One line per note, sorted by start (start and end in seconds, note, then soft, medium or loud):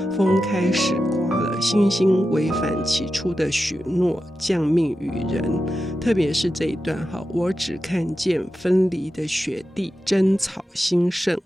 0.00 0.28 F#2 medium
0.00 0.29 F#3 soft
0.00 0.29 A#3 soft
0.00 0.28 D#4 soft
0.00 0.23 F#5 medium
0.00 0.29 G#5 medium
0.00 0.27 F#6 medium
0.00 0.28 G#6 medium
0.26 0.60 G#2 medium
0.26 0.75 B4 medium
0.26 0.78 B5 medium
0.61 0.92 F3 soft
0.61 0.93 B3 soft
0.61 0.93 D#4 soft
0.77 1.28 C#5 medium
0.77 1.31 C#6 medium
0.97 1.29 F3 soft
0.97 1.29 B3 soft
0.97 1.29 D#4 soft
1.31 1.69 A#2 medium
1.31 2.47 D5 medium
1.31 2.51 D6 medium
1.70 2.06 F3 soft
1.70 2.06 A#3 soft
1.70 2.07 G#4 soft
2.11 2.48 F3 soft
2.11 2.48 A#3 soft
2.11 2.48 G#4 soft
2.47 5.01 D#2 soft
2.47 5.02 D#3 soft
2.47 5.02 A#3 soft
2.47 5.03 F#4 soft
2.47 4.43 D#6 medium
2.51 4.40 D#5 soft
5.08 8.68 D#2 medium
5.15 8.76 A#2 soft
5.24 8.84 F#3 soft
5.32 8.92 A#3 soft
5.39 8.99 D#4 soft
5.47 9.07 F#4 soft